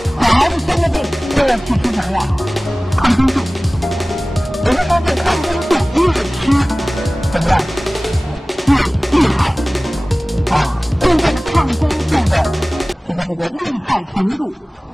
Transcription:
<<
  \new Staff \with { instrumentName = "Synth pluck" } { \time 4/4 \key ees \major \tempo 4 = 167 r1 | r1 | r1 | ees''8 ees''8 r2 ees''4 |
r1 | r1 | r1 | bes'8 r2. r16 bes'16 |
r1 | }
  \new Staff \with { instrumentName = "Synth stab" } { \time 4/4 \key ees \major r2 r8 <des' f' ges' aes' ees''>16 r8 <des' f' ges' aes' ees''>16 r8 | r2 r8 <des' f' ges' aes' ees''>16 r8 <des' f' ges' aes' ees''>16 r8 | r2 r8 <ees' g' aes' bes' f''>16 r8 <ees' g' aes' bes' f''>16 r8 | r2 r8 <ees' g' aes' bes' f''>16 r8 <ees' g' aes' bes' f''>16 r8 |
r2 r8 <a cis' d' e' b'>16 r8 <a cis' d' e' b'>16 r8 | r1 | r2 r8 <bes d' ees' f' c''>16 r8 <bes d' ees' f' c''>16 r8 | r2 r8 <bes d' ees' f' c''>16 r8 <bes d' ees' f' c''>16 r8 |
r2 r8 <des' f' ges' aes' ees''>16 r8 <des' f' ges' aes' ees''>16 r8 | }
  \new Staff \with { instrumentName = "Ambient pad" } { \time 4/4 \key ees \major << { <des' f' ges'>1~ | <des' f' ges'>1 | <bes ees' g'>1~ | <bes ees' g'>1 |
<cis' d' e'>1~ | <cis' d' e'>2. r4 | r1 | r1 |
r1 | } \\ { aes1~ | aes1~ | aes1~ | aes1 |
a1~ | a2. r4 | r1 | r1 |
r1 | } >> }
  \new Staff \with { instrumentName = "Detuned saw bass" } { \clef bass \time 4/4 \key ees \major ees,2 ees,4 r8 ees,,8~ | ees,,8 des,2 aes,4 ges,8 | f,2 f,4 r8 f,,8~ | f,,8 ees,2. r8 |
b,,2 b,,4 r8 fis,,8~ | fis,,8 a,,2 d,8 r4 | c,2 c,4 r8 g,,8~ | g,,8 bes,,2. r8 |
ees,2 ees,4 r8 ees,,8 | }
  \new DrumStaff \with { instrumentName = "Drums" } \drummode { \time 4/4 <hho bd>8 hho16 bd16 <hho sn>16 sn16 hho16 sn16 <hho bd>16 bd16 hho16 sn16 <hho sn>16 sn16 <hho sn>8 | <hho sn>16 hh16 hho16 bd16 <hho sn>16 sn16 hho8 hho16 bd16 hho16 sn16 <hho sn>16 hh8. | <hho bd>8 hho16 bd16 <hho sn>16 sn16 hho16 sn16 <hho bd>16 bd16 hho16 sn16 <hho sn>16 sn16 hho8 | <hho bd>16 hh16 hho16 bd16 <hho sn>16 sn16 hho8 <hho sn>16 <hho sn>16 <hho sn>32 <hho sn>32 <hho sn>16 <hho sn>16 hh16 <hho sn>16 <hho sn>16 |
<hho bd>8 hho16 bd16 <hho sn>16 sn16 hho16 sn16 <hho bd>16 bd16 hho16 sn16 <hho sn>16 sn16 <hho bd>8 | <hho bd>16 hh16 hho16 bd16 <hho sn>16 sn16 <hho sn>16 <hho sn>16 <hho sn>16 <hho sn>16 <hho bd>8 r8 sn16 sn16 | <hho bd>8 hho16 bd16 <hho sn>16 sn16 hho16 sn16 <hho bd>16 bd16 hho16 sn16 <hho sn>16 sn16 hho8 | <hho bd>16 hh16 hho16 bd16 <hho sn>16 sn16 hho8 hho16 bd16 hho16 sn16 <hho sn>16 sn16 hho16 sn16 |
<hho bd>8 hho16 bd16 <hho sn>16 sn16 hho16 sn16 <hho bd>16 bd16 hho16 sn16 <hho sn>16 sn16 <hho sn>16 <hho sn>16 | }
>>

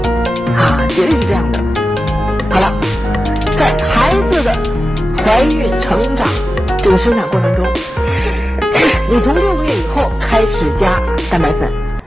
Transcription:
<<
  \new Staff \with { instrumentName = "Soft synth lead" } { \time 4/4 \key bes \minor \tempo 4 = 140 f''2 r2 | aes''2 r4 ges''8 f''8 | ees''2 r2 | des''2. c''8 bes'8 |
r1 | r1 | r1 | }
  \new Staff \with { instrumentName = "Grand piano" } { \time 4/4 \key bes \minor bes'8 c''8. des''8 c''8. bes'4. | aes'8 c''8. aes'8 c''8. bes'4. | aes'8 bes'8. c''8 bes'8. aes'4. | ges'8 bes'8. ges'8 bes'8. aes'4 ges'8 |
bes'8 c''8. des''8 c''8. bes'4. | aes'8 c''8. aes'8 c''8. bes'4. | aes'8 bes'8. c''8 bes'8. aes'4. | }
  \new Staff \with { instrumentName = "Felt piano" } { \clef bass \time 4/4 \key bes \minor bes,8 f8 bes,8 bes4. bes,8 f'8 | aes,8 ees8 aes,8 aes4. aes,8 ees'8 | ees8 ges8 ees8 bes4. ees8 f'8 | r8 bes8 ges8 des'4. ges8 ges''8 |
r1 | r1 | r1 | }
  \new Staff \with { instrumentName = "808-style bass" } { \clef bass \time 4/4 \key bes \minor bes,,8 r8 bes,8 bes,,8 r8 des,16 f,16 bes,,8 c,8 | r8. aes,,4~ aes,,16 ges,,8 aes,16 aes,,8 aes,,16 aes,,8 | ees,,8. ees,16 ees,,8 bes,,8. f,,16 ees,,16 ees,,16 ees,,4 | ges,,2~ ges,,8 ges,16 ges,,8 des,16 ges,,8 |
bes,,8 r8 bes,8 bes,,8 r8 des,16 f,16 bes,,8 c,8 | r8. aes,,4~ aes,,16 ges,,8 aes,16 aes,,8 aes,,16 aes,,8 | ees,,8. ees,16 ees,,8 bes,,8. f,,16 ees,,16 ees,,16 ees,,4 | }
  \new DrumStaff \with { instrumentName = "Drums" } \drummode { \time 4/4 hh8 hh16 hh16 r8 hh8 sn8 hh16 hh16 r8 hh8 | hh8 hh16 hh16 r8 <hh ss>8 hh8 sn16 hh16 r16 ss16 hh16 hh32 hh32 | hh32 hh16. hh16 hh16 r8 hh8 sn8 hh16 hh16 r8 hh8 | hh8 hh16 hh16 r8 <hh ss>8 hh8 sn16 hh16 r16 ss16 hh16 hh16 |
r4 r4 sn4 r4 | r4 r4 r8 sn8 r4 | r4 r4 sn4 r4 | }
>>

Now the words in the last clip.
啊，绝对是这样的。好了，在孩子的怀孕、成长这个生产过程中，你从六个月以后开始加蛋白粉，